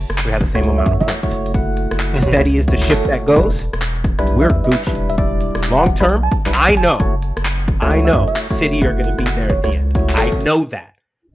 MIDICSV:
0, 0, Header, 1, 5, 480
1, 0, Start_track
1, 0, Tempo, 454545
1, 1629, Time_signature, 4, 2, 24, 8
1, 11062, End_track
2, 0, Start_track
2, 0, Title_t, "FM electric piano"
2, 0, Program_c, 0, 5
2, 821, Note_on_c, 0, 76, 92
2, 878, Note_off_c, 0, 76, 0
2, 909, Note_on_c, 0, 76, 77
2, 1006, Note_off_c, 0, 76, 0
2, 1061, Note_on_c, 0, 76, 94
2, 1173, Note_off_c, 0, 76, 0
2, 2351, Note_on_c, 0, 73, 91
2, 2447, Note_off_c, 0, 73, 0
2, 2503, Note_on_c, 0, 73, 75
2, 2558, Note_off_c, 0, 73, 0
2, 3071, Note_on_c, 0, 69, 98
2, 3236, Note_off_c, 0, 69, 0
2, 3462, Note_on_c, 0, 69, 93
2, 3518, Note_off_c, 0, 69, 0
2, 4662, Note_on_c, 0, 76, 90
2, 4718, Note_off_c, 0, 76, 0
2, 4902, Note_on_c, 0, 76, 92
2, 5014, Note_off_c, 0, 76, 0
2, 5380, Note_on_c, 0, 76, 93
2, 5437, Note_off_c, 0, 76, 0
2, 5470, Note_on_c, 0, 76, 77
2, 5567, Note_off_c, 0, 76, 0
2, 6100, Note_on_c, 0, 78, 94
2, 6213, Note_off_c, 0, 78, 0
2, 6582, Note_on_c, 0, 81, 93
2, 6693, Note_off_c, 0, 81, 0
2, 7148, Note_on_c, 0, 81, 93
2, 7449, Note_off_c, 0, 81, 0
2, 8500, Note_on_c, 0, 76, 92
2, 8557, Note_off_c, 0, 76, 0
2, 8587, Note_on_c, 0, 76, 77
2, 8686, Note_off_c, 0, 76, 0
2, 8739, Note_on_c, 0, 76, 96
2, 8852, Note_off_c, 0, 76, 0
2, 10029, Note_on_c, 0, 73, 93
2, 10126, Note_off_c, 0, 73, 0
2, 10182, Note_on_c, 0, 73, 78
2, 10238, Note_off_c, 0, 73, 0
2, 10750, Note_on_c, 0, 69, 93
2, 10915, Note_off_c, 0, 69, 0
2, 11062, End_track
3, 0, Start_track
3, 0, Title_t, "Synth stab"
3, 0, Program_c, 1, 62
3, 581, Note_on_c, 1, 57, 84
3, 581, Note_on_c, 1, 64, 78
3, 581, Note_on_c, 1, 66, 75
3, 581, Note_on_c, 1, 73, 92
3, 1265, Note_off_c, 1, 57, 0
3, 1265, Note_off_c, 1, 64, 0
3, 1265, Note_off_c, 1, 66, 0
3, 1265, Note_off_c, 1, 73, 0
3, 1300, Note_on_c, 1, 57, 80
3, 1300, Note_on_c, 1, 64, 75
3, 1300, Note_on_c, 1, 66, 73
3, 1301, Note_on_c, 1, 73, 88
3, 1608, Note_off_c, 1, 57, 0
3, 1608, Note_off_c, 1, 64, 0
3, 1608, Note_off_c, 1, 66, 0
3, 1608, Note_off_c, 1, 73, 0
3, 1629, Note_on_c, 1, 57, 82
3, 1629, Note_on_c, 1, 64, 71
3, 1629, Note_on_c, 1, 66, 74
3, 1630, Note_on_c, 1, 78, 90
3, 2464, Note_off_c, 1, 57, 0
3, 2464, Note_off_c, 1, 64, 0
3, 2464, Note_off_c, 1, 66, 0
3, 2465, Note_off_c, 1, 78, 0
3, 2501, Note_on_c, 1, 57, 101
3, 2501, Note_on_c, 1, 64, 89
3, 2501, Note_on_c, 1, 73, 111
3, 2502, Note_on_c, 1, 66, 90
3, 2560, Note_off_c, 1, 57, 0
3, 2560, Note_off_c, 1, 64, 0
3, 2560, Note_off_c, 1, 66, 0
3, 2560, Note_off_c, 1, 73, 0
3, 2828, Note_on_c, 1, 57, 92
3, 2828, Note_on_c, 1, 64, 84
3, 2828, Note_on_c, 1, 66, 82
3, 2829, Note_on_c, 1, 73, 101
3, 3527, Note_off_c, 1, 64, 0
3, 3528, Note_off_c, 1, 57, 0
3, 3528, Note_off_c, 1, 66, 0
3, 3528, Note_off_c, 1, 73, 0
3, 3549, Note_on_c, 1, 55, 81
3, 3549, Note_on_c, 1, 62, 75
3, 3549, Note_on_c, 1, 64, 77
3, 3550, Note_on_c, 1, 71, 91
3, 3707, Note_off_c, 1, 55, 0
3, 3707, Note_off_c, 1, 62, 0
3, 3707, Note_off_c, 1, 64, 0
3, 3707, Note_off_c, 1, 71, 0
3, 4420, Note_on_c, 1, 62, 76
3, 4420, Note_on_c, 1, 64, 76
3, 4420, Note_on_c, 1, 71, 90
3, 4421, Note_on_c, 1, 55, 84
3, 5104, Note_off_c, 1, 55, 0
3, 5104, Note_off_c, 1, 62, 0
3, 5104, Note_off_c, 1, 64, 0
3, 5104, Note_off_c, 1, 71, 0
3, 5140, Note_on_c, 1, 55, 80
3, 5140, Note_on_c, 1, 62, 73
3, 5140, Note_on_c, 1, 71, 87
3, 5141, Note_on_c, 1, 64, 74
3, 5448, Note_off_c, 1, 55, 0
3, 5448, Note_off_c, 1, 62, 0
3, 5448, Note_off_c, 1, 64, 0
3, 5448, Note_off_c, 1, 71, 0
3, 5468, Note_on_c, 1, 62, 76
3, 5468, Note_on_c, 1, 64, 74
3, 5468, Note_on_c, 1, 74, 89
3, 5469, Note_on_c, 1, 55, 84
3, 6304, Note_off_c, 1, 55, 0
3, 6304, Note_off_c, 1, 62, 0
3, 6304, Note_off_c, 1, 64, 0
3, 6304, Note_off_c, 1, 74, 0
3, 6340, Note_on_c, 1, 62, 93
3, 6341, Note_on_c, 1, 55, 97
3, 6341, Note_on_c, 1, 64, 92
3, 6341, Note_on_c, 1, 71, 112
3, 6400, Note_off_c, 1, 55, 0
3, 6400, Note_off_c, 1, 62, 0
3, 6400, Note_off_c, 1, 64, 0
3, 6400, Note_off_c, 1, 71, 0
3, 6820, Note_on_c, 1, 64, 73
3, 6820, Note_on_c, 1, 71, 91
3, 6821, Note_on_c, 1, 55, 81
3, 6821, Note_on_c, 1, 62, 75
3, 6879, Note_off_c, 1, 64, 0
3, 6880, Note_off_c, 1, 55, 0
3, 6880, Note_off_c, 1, 62, 0
3, 6880, Note_off_c, 1, 71, 0
3, 7390, Note_on_c, 1, 57, 83
3, 7390, Note_on_c, 1, 64, 74
3, 7390, Note_on_c, 1, 66, 73
3, 7390, Note_on_c, 1, 73, 91
3, 7547, Note_off_c, 1, 57, 0
3, 7547, Note_off_c, 1, 64, 0
3, 7547, Note_off_c, 1, 66, 0
3, 7547, Note_off_c, 1, 73, 0
3, 8260, Note_on_c, 1, 66, 76
3, 8260, Note_on_c, 1, 73, 92
3, 8261, Note_on_c, 1, 57, 87
3, 8261, Note_on_c, 1, 64, 77
3, 8944, Note_off_c, 1, 66, 0
3, 8944, Note_off_c, 1, 73, 0
3, 8945, Note_off_c, 1, 57, 0
3, 8945, Note_off_c, 1, 64, 0
3, 8980, Note_on_c, 1, 64, 73
3, 8980, Note_on_c, 1, 66, 72
3, 8980, Note_on_c, 1, 73, 90
3, 8981, Note_on_c, 1, 57, 81
3, 9287, Note_off_c, 1, 64, 0
3, 9288, Note_off_c, 1, 57, 0
3, 9288, Note_off_c, 1, 66, 0
3, 9288, Note_off_c, 1, 73, 0
3, 9309, Note_on_c, 1, 57, 78
3, 9309, Note_on_c, 1, 78, 91
3, 9310, Note_on_c, 1, 64, 74
3, 9310, Note_on_c, 1, 66, 74
3, 10144, Note_off_c, 1, 78, 0
3, 10145, Note_off_c, 1, 57, 0
3, 10145, Note_off_c, 1, 64, 0
3, 10145, Note_off_c, 1, 66, 0
3, 10180, Note_on_c, 1, 57, 96
3, 10180, Note_on_c, 1, 66, 91
3, 10180, Note_on_c, 1, 73, 109
3, 10181, Note_on_c, 1, 64, 92
3, 10239, Note_off_c, 1, 73, 0
3, 10240, Note_off_c, 1, 57, 0
3, 10240, Note_off_c, 1, 64, 0
3, 10240, Note_off_c, 1, 66, 0
3, 10509, Note_on_c, 1, 73, 98
3, 10510, Note_on_c, 1, 57, 88
3, 10510, Note_on_c, 1, 64, 84
3, 10510, Note_on_c, 1, 66, 85
3, 11062, Note_off_c, 1, 57, 0
3, 11062, Note_off_c, 1, 64, 0
3, 11062, Note_off_c, 1, 66, 0
3, 11062, Note_off_c, 1, 73, 0
3, 11062, End_track
4, 0, Start_track
4, 0, Title_t, "Sub bass"
4, 0, Program_c, 2, 38
4, 100, Note_on_c, 2, 30, 86
4, 533, Note_off_c, 2, 30, 0
4, 581, Note_on_c, 2, 37, 101
4, 882, Note_off_c, 2, 37, 0
4, 910, Note_on_c, 2, 42, 105
4, 1032, Note_off_c, 2, 42, 0
4, 1388, Note_on_c, 2, 30, 99
4, 1973, Note_off_c, 2, 30, 0
4, 2021, Note_on_c, 2, 30, 92
4, 2454, Note_off_c, 2, 30, 0
4, 2501, Note_on_c, 2, 37, 102
4, 3069, Note_on_c, 2, 30, 94
4, 3085, Note_off_c, 2, 37, 0
4, 3191, Note_off_c, 2, 30, 0
4, 3550, Note_on_c, 2, 28, 97
4, 3894, Note_off_c, 2, 28, 0
4, 3941, Note_on_c, 2, 28, 88
4, 4374, Note_off_c, 2, 28, 0
4, 4421, Note_on_c, 2, 35, 102
4, 4722, Note_off_c, 2, 35, 0
4, 4750, Note_on_c, 2, 40, 106
4, 4872, Note_off_c, 2, 40, 0
4, 5230, Note_on_c, 2, 28, 99
4, 5814, Note_off_c, 2, 28, 0
4, 5861, Note_on_c, 2, 28, 90
4, 6294, Note_off_c, 2, 28, 0
4, 6342, Note_on_c, 2, 35, 100
4, 6643, Note_off_c, 2, 35, 0
4, 6822, Note_on_c, 2, 35, 79
4, 7150, Note_on_c, 2, 28, 91
4, 7166, Note_off_c, 2, 35, 0
4, 7272, Note_off_c, 2, 28, 0
4, 7389, Note_on_c, 2, 30, 99
4, 7734, Note_off_c, 2, 30, 0
4, 7782, Note_on_c, 2, 30, 87
4, 8214, Note_off_c, 2, 30, 0
4, 8262, Note_on_c, 2, 37, 101
4, 8562, Note_off_c, 2, 37, 0
4, 8589, Note_on_c, 2, 42, 107
4, 8711, Note_off_c, 2, 42, 0
4, 9069, Note_on_c, 2, 30, 104
4, 9654, Note_off_c, 2, 30, 0
4, 9700, Note_on_c, 2, 30, 89
4, 10133, Note_off_c, 2, 30, 0
4, 10179, Note_on_c, 2, 37, 103
4, 10749, Note_on_c, 2, 30, 99
4, 10765, Note_off_c, 2, 37, 0
4, 10872, Note_off_c, 2, 30, 0
4, 11062, End_track
5, 0, Start_track
5, 0, Title_t, "Drums"
5, 103, Note_on_c, 9, 37, 68
5, 103, Note_on_c, 9, 42, 66
5, 190, Note_on_c, 9, 39, 127
5, 208, Note_off_c, 9, 37, 0
5, 208, Note_off_c, 9, 42, 0
5, 295, Note_off_c, 9, 39, 0
5, 341, Note_on_c, 9, 42, 38
5, 430, Note_on_c, 9, 36, 107
5, 431, Note_on_c, 9, 37, 34
5, 431, Note_on_c, 9, 46, 117
5, 447, Note_off_c, 9, 42, 0
5, 535, Note_off_c, 9, 36, 0
5, 536, Note_off_c, 9, 37, 0
5, 536, Note_off_c, 9, 46, 0
5, 582, Note_on_c, 9, 37, 59
5, 582, Note_on_c, 9, 42, 71
5, 670, Note_off_c, 9, 42, 0
5, 670, Note_on_c, 9, 42, 70
5, 687, Note_off_c, 9, 37, 0
5, 776, Note_off_c, 9, 42, 0
5, 909, Note_on_c, 9, 46, 119
5, 910, Note_on_c, 9, 36, 114
5, 1014, Note_off_c, 9, 46, 0
5, 1015, Note_off_c, 9, 36, 0
5, 1062, Note_on_c, 9, 42, 37
5, 1149, Note_on_c, 9, 39, 122
5, 1168, Note_off_c, 9, 42, 0
5, 1255, Note_off_c, 9, 39, 0
5, 1301, Note_on_c, 9, 36, 63
5, 1302, Note_on_c, 9, 42, 53
5, 1389, Note_on_c, 9, 46, 112
5, 1407, Note_off_c, 9, 36, 0
5, 1407, Note_off_c, 9, 42, 0
5, 1495, Note_off_c, 9, 46, 0
5, 1541, Note_on_c, 9, 42, 65
5, 1629, Note_off_c, 9, 42, 0
5, 1629, Note_on_c, 9, 42, 66
5, 1630, Note_on_c, 9, 36, 125
5, 1735, Note_off_c, 9, 36, 0
5, 1735, Note_off_c, 9, 42, 0
5, 1868, Note_on_c, 9, 46, 111
5, 1974, Note_off_c, 9, 46, 0
5, 2020, Note_on_c, 9, 37, 73
5, 2020, Note_on_c, 9, 46, 62
5, 2109, Note_on_c, 9, 39, 127
5, 2126, Note_off_c, 9, 37, 0
5, 2126, Note_off_c, 9, 46, 0
5, 2215, Note_off_c, 9, 39, 0
5, 2261, Note_on_c, 9, 42, 37
5, 2348, Note_on_c, 9, 46, 114
5, 2350, Note_on_c, 9, 36, 110
5, 2367, Note_off_c, 9, 42, 0
5, 2454, Note_off_c, 9, 46, 0
5, 2455, Note_off_c, 9, 36, 0
5, 2501, Note_on_c, 9, 37, 61
5, 2501, Note_on_c, 9, 42, 67
5, 2590, Note_off_c, 9, 42, 0
5, 2590, Note_on_c, 9, 42, 67
5, 2607, Note_off_c, 9, 37, 0
5, 2695, Note_off_c, 9, 42, 0
5, 2829, Note_on_c, 9, 46, 108
5, 2830, Note_on_c, 9, 36, 116
5, 2934, Note_off_c, 9, 46, 0
5, 2935, Note_off_c, 9, 36, 0
5, 2982, Note_on_c, 9, 39, 64
5, 2982, Note_on_c, 9, 42, 36
5, 3070, Note_off_c, 9, 39, 0
5, 3070, Note_on_c, 9, 39, 125
5, 3087, Note_off_c, 9, 42, 0
5, 3176, Note_off_c, 9, 39, 0
5, 3221, Note_on_c, 9, 36, 67
5, 3221, Note_on_c, 9, 42, 54
5, 3309, Note_on_c, 9, 46, 104
5, 3327, Note_off_c, 9, 36, 0
5, 3327, Note_off_c, 9, 42, 0
5, 3414, Note_off_c, 9, 46, 0
5, 3461, Note_on_c, 9, 42, 64
5, 3550, Note_off_c, 9, 42, 0
5, 3550, Note_on_c, 9, 36, 127
5, 3550, Note_on_c, 9, 42, 65
5, 3655, Note_off_c, 9, 36, 0
5, 3655, Note_off_c, 9, 42, 0
5, 3791, Note_on_c, 9, 46, 107
5, 3896, Note_off_c, 9, 46, 0
5, 3942, Note_on_c, 9, 37, 69
5, 3942, Note_on_c, 9, 42, 66
5, 4031, Note_on_c, 9, 39, 127
5, 4048, Note_off_c, 9, 37, 0
5, 4048, Note_off_c, 9, 42, 0
5, 4136, Note_off_c, 9, 39, 0
5, 4182, Note_on_c, 9, 42, 35
5, 4270, Note_on_c, 9, 36, 114
5, 4270, Note_on_c, 9, 37, 33
5, 4270, Note_on_c, 9, 46, 106
5, 4288, Note_off_c, 9, 42, 0
5, 4375, Note_off_c, 9, 36, 0
5, 4375, Note_off_c, 9, 37, 0
5, 4375, Note_off_c, 9, 46, 0
5, 4421, Note_on_c, 9, 37, 61
5, 4421, Note_on_c, 9, 42, 66
5, 4509, Note_off_c, 9, 42, 0
5, 4509, Note_on_c, 9, 42, 66
5, 4527, Note_off_c, 9, 37, 0
5, 4615, Note_off_c, 9, 42, 0
5, 4749, Note_on_c, 9, 36, 118
5, 4749, Note_on_c, 9, 46, 104
5, 4855, Note_off_c, 9, 36, 0
5, 4855, Note_off_c, 9, 46, 0
5, 4902, Note_on_c, 9, 42, 35
5, 4989, Note_on_c, 9, 39, 123
5, 5008, Note_off_c, 9, 42, 0
5, 5095, Note_off_c, 9, 39, 0
5, 5141, Note_on_c, 9, 36, 65
5, 5141, Note_on_c, 9, 42, 52
5, 5229, Note_on_c, 9, 46, 103
5, 5246, Note_off_c, 9, 42, 0
5, 5247, Note_off_c, 9, 36, 0
5, 5334, Note_off_c, 9, 46, 0
5, 5381, Note_on_c, 9, 42, 65
5, 5469, Note_off_c, 9, 42, 0
5, 5469, Note_on_c, 9, 36, 123
5, 5469, Note_on_c, 9, 42, 65
5, 5575, Note_off_c, 9, 36, 0
5, 5575, Note_off_c, 9, 42, 0
5, 5709, Note_on_c, 9, 46, 107
5, 5815, Note_off_c, 9, 46, 0
5, 5860, Note_on_c, 9, 37, 67
5, 5860, Note_on_c, 9, 46, 60
5, 5950, Note_on_c, 9, 39, 127
5, 5966, Note_off_c, 9, 37, 0
5, 5966, Note_off_c, 9, 46, 0
5, 6055, Note_off_c, 9, 39, 0
5, 6102, Note_on_c, 9, 42, 36
5, 6190, Note_on_c, 9, 36, 111
5, 6190, Note_on_c, 9, 46, 101
5, 6208, Note_off_c, 9, 42, 0
5, 6295, Note_off_c, 9, 36, 0
5, 6295, Note_off_c, 9, 46, 0
5, 6341, Note_on_c, 9, 37, 58
5, 6341, Note_on_c, 9, 42, 64
5, 6430, Note_off_c, 9, 42, 0
5, 6430, Note_on_c, 9, 42, 66
5, 6447, Note_off_c, 9, 37, 0
5, 6536, Note_off_c, 9, 42, 0
5, 6669, Note_on_c, 9, 36, 113
5, 6671, Note_on_c, 9, 46, 105
5, 6775, Note_off_c, 9, 36, 0
5, 6776, Note_off_c, 9, 46, 0
5, 6822, Note_on_c, 9, 39, 64
5, 6822, Note_on_c, 9, 42, 36
5, 6908, Note_off_c, 9, 39, 0
5, 6908, Note_on_c, 9, 39, 122
5, 6927, Note_off_c, 9, 42, 0
5, 7014, Note_off_c, 9, 39, 0
5, 7061, Note_on_c, 9, 36, 65
5, 7061, Note_on_c, 9, 42, 53
5, 7149, Note_on_c, 9, 46, 102
5, 7166, Note_off_c, 9, 42, 0
5, 7167, Note_off_c, 9, 36, 0
5, 7254, Note_off_c, 9, 46, 0
5, 7301, Note_on_c, 9, 42, 64
5, 7389, Note_off_c, 9, 42, 0
5, 7389, Note_on_c, 9, 42, 65
5, 7390, Note_on_c, 9, 36, 118
5, 7494, Note_off_c, 9, 42, 0
5, 7495, Note_off_c, 9, 36, 0
5, 7629, Note_on_c, 9, 46, 100
5, 7734, Note_off_c, 9, 46, 0
5, 7780, Note_on_c, 9, 37, 66
5, 7780, Note_on_c, 9, 42, 70
5, 7869, Note_on_c, 9, 39, 123
5, 7886, Note_off_c, 9, 37, 0
5, 7886, Note_off_c, 9, 42, 0
5, 7974, Note_off_c, 9, 39, 0
5, 8021, Note_on_c, 9, 42, 37
5, 8109, Note_on_c, 9, 36, 105
5, 8109, Note_on_c, 9, 37, 31
5, 8109, Note_on_c, 9, 46, 105
5, 8126, Note_off_c, 9, 42, 0
5, 8214, Note_off_c, 9, 37, 0
5, 8214, Note_off_c, 9, 46, 0
5, 8215, Note_off_c, 9, 36, 0
5, 8260, Note_on_c, 9, 37, 54
5, 8260, Note_on_c, 9, 42, 68
5, 8349, Note_off_c, 9, 42, 0
5, 8349, Note_on_c, 9, 42, 70
5, 8366, Note_off_c, 9, 37, 0
5, 8454, Note_off_c, 9, 42, 0
5, 8588, Note_on_c, 9, 46, 108
5, 8589, Note_on_c, 9, 36, 109
5, 8694, Note_off_c, 9, 46, 0
5, 8695, Note_off_c, 9, 36, 0
5, 8740, Note_on_c, 9, 42, 38
5, 8828, Note_on_c, 9, 39, 121
5, 8845, Note_off_c, 9, 42, 0
5, 8933, Note_off_c, 9, 39, 0
5, 8980, Note_on_c, 9, 42, 54
5, 8981, Note_on_c, 9, 36, 65
5, 9068, Note_on_c, 9, 46, 105
5, 9086, Note_off_c, 9, 36, 0
5, 9086, Note_off_c, 9, 42, 0
5, 9173, Note_off_c, 9, 46, 0
5, 9219, Note_on_c, 9, 42, 66
5, 9307, Note_off_c, 9, 42, 0
5, 9307, Note_on_c, 9, 42, 70
5, 9309, Note_on_c, 9, 36, 117
5, 9413, Note_off_c, 9, 42, 0
5, 9414, Note_off_c, 9, 36, 0
5, 9547, Note_on_c, 9, 46, 108
5, 9652, Note_off_c, 9, 46, 0
5, 9699, Note_on_c, 9, 37, 63
5, 9699, Note_on_c, 9, 46, 63
5, 9787, Note_on_c, 9, 39, 121
5, 9805, Note_off_c, 9, 37, 0
5, 9805, Note_off_c, 9, 46, 0
5, 9893, Note_off_c, 9, 39, 0
5, 9940, Note_on_c, 9, 42, 38
5, 10028, Note_on_c, 9, 36, 102
5, 10028, Note_on_c, 9, 46, 110
5, 10045, Note_off_c, 9, 42, 0
5, 10133, Note_off_c, 9, 46, 0
5, 10134, Note_off_c, 9, 36, 0
5, 10178, Note_on_c, 9, 37, 57
5, 10178, Note_on_c, 9, 42, 72
5, 10267, Note_off_c, 9, 42, 0
5, 10267, Note_on_c, 9, 42, 70
5, 10284, Note_off_c, 9, 37, 0
5, 10372, Note_off_c, 9, 42, 0
5, 10507, Note_on_c, 9, 46, 110
5, 10508, Note_on_c, 9, 36, 104
5, 10612, Note_off_c, 9, 46, 0
5, 10614, Note_off_c, 9, 36, 0
5, 10659, Note_on_c, 9, 39, 61
5, 10659, Note_on_c, 9, 42, 38
5, 10747, Note_off_c, 9, 39, 0
5, 10747, Note_on_c, 9, 39, 119
5, 10764, Note_off_c, 9, 42, 0
5, 10853, Note_off_c, 9, 39, 0
5, 10900, Note_on_c, 9, 36, 61
5, 10900, Note_on_c, 9, 42, 56
5, 10988, Note_on_c, 9, 46, 109
5, 11005, Note_off_c, 9, 36, 0
5, 11006, Note_off_c, 9, 42, 0
5, 11062, Note_off_c, 9, 46, 0
5, 11062, End_track
0, 0, End_of_file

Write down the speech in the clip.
we had the same amount of points. Mhm. Steady is the ship that goes. We're Gucci. Long term, I know. I know City are going to be there at the end. I know that.